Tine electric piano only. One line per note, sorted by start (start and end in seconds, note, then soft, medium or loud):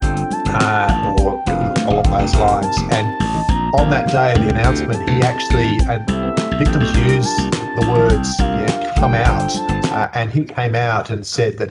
0.02 0.94 C4 medium
0.02 0.94 D4 medium
0.02 0.94 F4 medium
0.02 0.95 A4 medium
1.47 1.93 C4 medium
1.47 1.93 D4 medium
1.47 1.93 F4 medium
1.47 1.93 B4 medium
2.04 2.27 C4 medium
2.04 2.27 D4 medium
2.04 2.28 F4 medium
2.04 2.28 A4 medium
2.33 3.25 C4 medium
2.33 3.25 D#4 medium
2.33 3.26 G4 medium
2.33 3.26 A#4 medium
3.78 4.24 C4 medium
3.78 4.24 D#4 medium
3.78 4.24 G4 medium
3.78 4.24 A#4 medium
4.34 4.58 C4 medium
4.34 4.58 D#4 medium
4.34 4.58 G4 medium
4.34 4.58 A#4 medium
4.64 5.56 C4 medium
4.64 5.56 E4 medium
4.64 5.56 G4 medium
4.64 5.56 A4 medium
6.07 6.54 C4 medium
6.07 6.54 E4 medium
6.07 6.54 G4 medium
6.07 6.54 A4 medium
6.66 6.89 C4 medium
6.66 6.89 E4 medium
6.66 6.89 G4 medium
6.66 6.89 A4 medium
6.94 7.87 D4 medium
6.94 7.87 F4 medium
6.94 7.87 G4 medium
6.94 7.87 A#4 medium
8.39 8.85 D4 medium
8.39 8.85 F4 medium
8.39 8.85 G4 medium
8.39 8.85 A#4 medium
8.96 9.20 D4 medium
8.96 9.20 F4 medium
8.96 9.20 G4 medium
8.96 9.20 A#4 medium
9.25 10.04 D4 medium
9.25 10.04 F4 medium
9.25 10.04 A4 medium
9.25 10.04 C5 medium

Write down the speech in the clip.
Uh, or along those lines. And on that day of the announcement, he actually and victims use the words "yeah, come out," uh, and he came out and said that